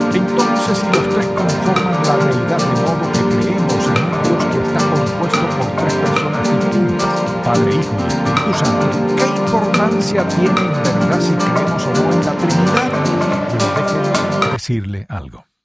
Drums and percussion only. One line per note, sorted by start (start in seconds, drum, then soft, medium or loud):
0.01 shaker soft
0.11 kick loud
0.11 shaker soft
0.28 shaker soft
0.39 shaker medium
0.56 shaker soft
0.66 kick loud
0.66 shaker soft
0.83 shaker soft
0.94 cross-stick medium
0.94 shaker medium
1.10 shaker soft
1.21 kick loud
1.21 shaker soft
1.37 low woodblock medium
1.37 shaker soft
1.48 udu medium
1.48 shaker medium
1.66 shaker soft
1.76 kick loud
1.76 cross-stick medium
1.76 shaker soft
1.93 shaker soft
2.04 shaker medium
2.21 shaker soft
2.31 kick loud
2.31 shaker soft
2.48 shaker soft
2.59 shaker medium
2.76 shaker soft
2.86 kick loud
2.86 shaker soft
3.03 shaker soft
3.14 udu medium
3.14 shaker medium
3.30 udu medium
3.30 shaker soft
3.41 kick loud
3.41 shaker soft
3.58 shaker soft
3.69 shaker medium
3.86 shaker soft
3.96 kick loud
3.96 cross-stick medium
3.96 shaker soft
4.12 udu medium
4.12 low woodblock medium
4.12 shaker soft
4.24 shaker medium
4.40 low woodblock medium
4.40 shaker soft
4.51 kick loud
4.51 shaker soft
4.68 shaker soft
4.79 shaker medium
4.95 shaker soft
5.06 kick loud
5.06 shaker soft
5.23 shaker soft
5.34 cross-stick medium
5.34 shaker medium
5.51 shaker soft
5.61 kick loud
5.61 shaker soft
5.78 low woodblock medium
5.78 shaker soft
5.89 udu medium
5.89 shaker medium
6.06 shaker soft
6.16 kick loud
6.16 cross-stick medium
6.16 shaker soft
6.33 shaker soft
6.45 shaker medium
6.61 shaker soft
6.71 kick loud
6.71 shaker soft
6.89 shaker soft
6.99 shaker medium
7.16 shaker soft
7.26 kick loud
7.26 shaker soft
7.43 shaker soft
7.54 shaker medium
7.71 shaker soft
7.82 kick medium
7.82 shaker soft
7.99 shaker soft
8.10 shaker medium
8.26 shaker soft
8.37 kick medium
8.37 cross-stick medium
8.37 shaker soft
8.53 udu medium
8.53 low woodblock medium
8.53 shaker soft
8.65 shaker medium
8.81 shaker soft
8.92 kick loud
8.92 shaker soft
9.08 shaker soft
9.19 shaker medium
9.36 shaker soft
9.47 kick medium
9.47 shaker soft
9.63 shaker soft
9.74 cross-stick medium
9.74 shaker medium
9.91 shaker soft
10.02 kick medium
10.02 shaker soft
10.18 low woodblock medium
10.18 shaker soft
10.29 udu medium
10.29 shaker medium
10.46 shaker soft
10.57 kick medium
10.57 cross-stick medium
10.57 shaker soft
10.74 shaker soft
10.85 shaker medium
11.01 shaker soft
11.12 kick medium
11.12 shaker soft
11.29 shaker soft
11.40 shaker medium
11.56 low woodblock medium
11.56 shaker soft
11.67 kick loud
11.67 shaker soft
11.84 shaker soft
11.94 udu medium
11.94 shaker medium
12.11 udu medium
12.11 shaker soft
12.22 kick medium
12.22 shaker soft
12.39 shaker soft
12.50 shaker medium
12.66 shaker soft
12.77 kick medium
12.77 cross-stick medium
12.77 shaker soft
12.93 udu medium
12.93 low woodblock medium
12.93 shaker soft
13.05 shaker medium
13.21 low woodblock medium
13.21 shaker soft
13.32 kick loud
13.32 low woodblock medium
13.32 shaker soft
13.49 shaker soft
13.60 open hi-hat medium
13.60 shaker medium
13.76 kick medium
13.76 low woodblock medium
13.76 shaker soft
13.88 shaker soft
14.04 shaker soft
14.15 open hi-hat medium
14.15 low woodblock medium
14.15 shaker medium
14.32 shaker soft
14.42 cross-stick medium
14.42 shaker soft